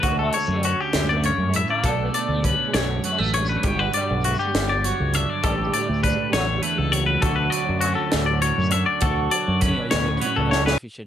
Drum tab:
HH |x-x-x-x-x-x-|x-x-x-x-x-x-|x-x-x-x-x-x-|x-x-x-x-x-x-|
SD |------o-----|------o-----|------o-----|------o-----|
BD |o-----------|o---o-------|o-----------|o---o-------|

HH |x-x-x-x-x-x-|x-x-x-x-x---|
SD |------o-----|------o---oo|
BD |o-----------|o---o-------|